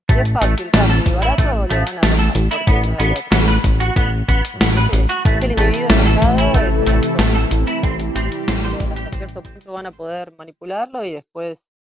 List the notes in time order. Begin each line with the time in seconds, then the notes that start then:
0.09 A1 A3, kick, closed hi-hat
0.25 closed hi-hat
0.41 A1 A3, closed hi-hat
0.58 closed hi-hat
0.74 A1 A3, snare, closed hi-hat
0.90 A4
1.06 A1, kick, closed hi-hat
1.22 E4, closed hi-hat
1.38 A1 A3, kick, closed hi-hat
1.70 A1 A3, closed hi-hat
1.87 closed hi-hat
2.03 A1 A3, snare, closed hi-hat
2.19 A4
2.35 A1, closed hi-hat
2.51 E4, closed hi-hat
2.67 A1 B3, kick, closed hi-hat
2.84 closed hi-hat
2.99 A1 B3, closed hi-hat
3.16 closed hi-hat
3.32 A1 B3, snare, closed hi-hat
3.48 B4
3.64 A1, kick, closed hi-hat
3.80 F#4, closed hi-hat
3.96 A1 B3, kick, closed hi-hat
4.28 A1 B3, kick, closed hi-hat
4.45 closed hi-hat
4.61 A1 B3, snare, closed hi-hat
4.77 B4
4.93 A1, closed hi-hat
5.09 F#4, closed hi-hat
5.25 A1 C3 E3 A3 E4 A4, kick, closed hi-hat
5.42 closed hi-hat
5.57 A1 A3, closed hi-hat
5.74 closed hi-hat
5.90 A1 A3, snare, closed hi-hat
6.06 A4
6.22 A1, kick, closed hi-hat
6.38 E4, closed hi-hat
6.54 A1 A3, kick, closed hi-hat
6.86 A1 A3, closed hi-hat
7.03 closed hi-hat
7.19 A1 A3, snare, closed hi-hat
7.35 A4
7.51 A1, closed hi-hat
7.67 E4, closed hi-hat
7.83 A1 G3 C4 G4, kick, closed hi-hat
8.00 closed hi-hat
8.16 A1 C4, closed hi-hat
8.32 closed hi-hat
8.48 A1 C4, snare, closed hi-hat
8.64 C5, closed hi-hat
8.80 A1, kick, closed hi-hat
8.96 G4, closed hi-hat
9.12 A1 C4, kick, closed hi-hat
9.29 closed hi-hat
9.45 A1 C4, kick, closed hi-hat
9.61 closed hi-hat
9.77 A1 C4, snare, closed hi-hat
9.93 C5
10.09 A1, closed hi-hat
10.25 G4, closed hi-hat